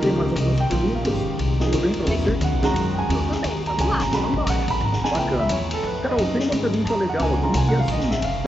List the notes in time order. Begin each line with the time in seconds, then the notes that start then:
Already playing: F3 A#3 D#4 A#4
0.01 C#2 D#3 G#3 C#4 G4, ride
0.36 C2, hi-hat pedal, ride
0.40 D#5
0.57 G5, ride
0.70 A#1 F3 A#3 D#4 F4, ride
0.95 F5
1.04 G#1 D#3 G#3 C#4 G4, ride
1.27 muted upright bass stroke
1.39 C2, ride
1.60 F3 A#3 D#4 G#4, snare
1.73 F2, hi-hat pedal, ride
1.94 ride
2.06 E2 C#3 F#3 B3 E4, ride
2.28 kick
2.41 D#2 F#5, hi-hat pedal, ride
2.52 B1
2.62 G#1 D#3 G#3 C#4 F#4 A#5, snare, ride
2.74 F#2, ride
2.94 G5
2.99 G#5
3.09 E2 D#3 G#3 C#4 F#4, ride
3.32 snare
3.44 D#2, hi-hat pedal, ride
3.66 A#5, ride
3.78 C#2 D#3 G#3 C#4 F#4 G#5, hi-hat pedal, ride
3.89 B1
4.00 G#1 A#5, snare, ride
4.11 B1 D#3 G#3 C#4 F#4 B5, snare, ride
4.34 D#5, kick
4.47 A#1 F#5, hi-hat pedal, ride
4.68 B5, kick, ride
4.81 G#1 A#5
4.93 snare
5.02 G#5, muted upright bass stroke, snare
5.14 C#2 F3 A3 B3 E4 G5, ride
5.39 E5
5.49 E2 C#5, hi-hat pedal, ride
5.71 A4, ride
5.83 F2 B4
6.09 D#5
6.17 F#2 C#3 F#3 C4 D#4, ride
6.39 snare
6.51 G#2 D#3 G#3 C#4 G#4, hi-hat pedal, ride
6.74 ride
6.84 F2 A5, ride
6.89 A#5
7.09 F#5
7.19 C#2 E3 A3 D4 F#4 G#5, ride
7.42 D#3 G#3 C#4 F4 A#5
7.53 C2, hi-hat pedal, ride
7.58 G#5
7.69 F#5
7.80 F5
7.88 A#1 D#5, ride
8.00 snare
8.11 E5, snare
8.22 F#1 F5, ride